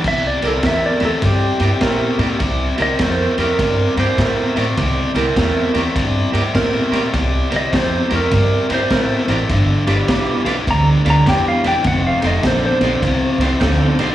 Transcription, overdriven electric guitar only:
X:1
M:4/4
L:1/8
Q:"Swing" 1/4=102
K:Cmix
V:1 name="Overdriven electric guitar" clef=bass
[C,G,] [C,G,] [C,A,] [C,A,] [C,G,] [C,G,] [C,A,] [C,A,] | [C,G,] [C,G,] [C,A,] [C,A,] [C,G,] [C,G,] [C,A,] [C,A,] | [C,G,] [C,G,] [C,A,] [C,A,] [C,G,] [C,G,] [C,A,] [C,A,] | [C,G,] [C,G,] [C,A,] [C,A,] [C,G,] [C,G,] [C,A,] [C,A,] |
[G,,D,] [G,,D,] [G,,E,] [G,,E,] [G,,D,] [G,,D,] [G,,E,] [G,,E,] | [F,,C,] [F,,C,] [F,,D,] [F,,D,] [F,,C,] [F,,C,] [F,,D,] [F,,D,] |]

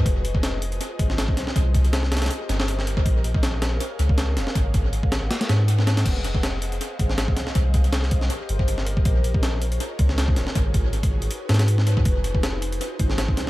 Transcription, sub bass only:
X:1
M:4/4
L:1/8
Q:"Swing 16ths" 1/4=160
K:Fm
V:1 name="Sub bass" clef=bass
F,,,4 z A,,,2 C,, | C,,4 z G,,,3 | B,,,4 z D,,2 F,,, | A,,,4 z A,,3 |
F,,,4 z A,,,2 C,, | C,,4 z G,,,3 | B,,,4 z D,,2 F,,, | A,,,4 z A,,3 |
F,,,4 z A,,,2 C,, |]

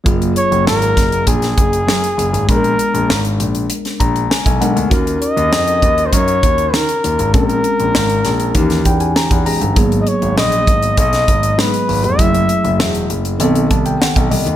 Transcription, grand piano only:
X:1
M:4/4
L:1/16
Q:1/4=99
K:F#
V:1 name="Grand piano" clef=bass
F,,,2 z F,,, G,,,2 F,,,2 A,,,2 F,,,2 F,, z F,,, G,,, | A,,,2 z A,,, G,,,2 A,,,2 z2 A,,,2 z B,,, B,,, =D,, | D,,2 z D,, E,,2 D,,2 F,,2 D,,2 D, z D,, G,,, | A,,,2 z A,,, G,,,2 A,,,2 D,,2 =E,,2 z E,, =E,,, =G,,, |
G,,,2 z G,,, A,,,2 G,,,2 B,,,2 G,,,2 G,, z G,,, E,,, | F,,,2 z F,,, =E,,,2 F,,,2 B,,,2 =C,,2 z B,,, C,, D,, |]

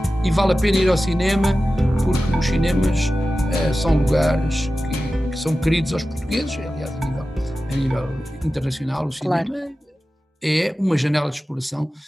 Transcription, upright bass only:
X:1
M:4/4
L:1/16
Q:"Swing 16ths" 1/4=86
K:Am
V:1 name="Upright bass" clef=bass
A,,,8 E,,,2 E,,,6 | A,,,3 A,,,3 A,,,8 z2 | D,,8 A,,,2 A,,,6 | D,,3 D,,3 D,,8 C,, A,,, |]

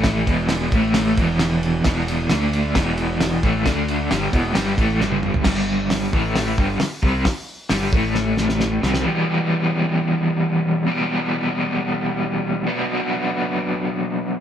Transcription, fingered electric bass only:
X:1
M:4/4
L:1/8
Q:1/4=133
K:Em
V:1 name="Fingered electric bass" clef=bass
A,,, E,,,2 A,,,2 E,,,3 | E,,,2 D,,2 E,,,3 A,,, | D,,2 G,,, E,,, G,,, A,,, G,,,2 | G,,,3 A,,,2 G,,, z C,, |
z2 G,,, A,,,4 C,, | z8 | z8 | z8 |]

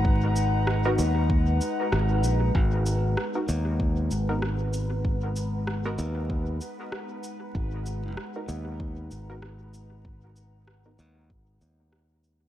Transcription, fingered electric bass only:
X:1
M:4/4
L:1/8
Q:"Swing 16ths" 1/4=96
K:G#m
V:1 name="Fingered electric bass" clef=bass
G,,,3 D,,2 z G,,, A,,, | G,,,2 z D,,2 G,,,3- | G,,,3 D,,2 z3 | G,,,2 z D,,2 G,,,3- |
G,,,3 D,, G,,, D,,3 |]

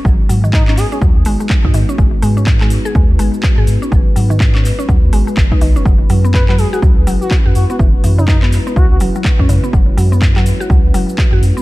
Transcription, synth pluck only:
X:1
M:4/4
L:1/16
Q:"Swing 16ths" 1/4=124
K:G#m
V:1 name="Synth pluck" clef=bass
F, z F, D, z C z C F, z G, G, z D D, C | G, z G, C z G, z G G, z G, z2 G z C | F, z F, D, z C z C F, z G, G, z D D, C | F, z F, B, z F, z F F, z F, z2 F z B, |
E, z E, C, z B, z B, E, z F, F, z C C, B, | F, z F, B, z F, z F F, z F, z2 F z B, |]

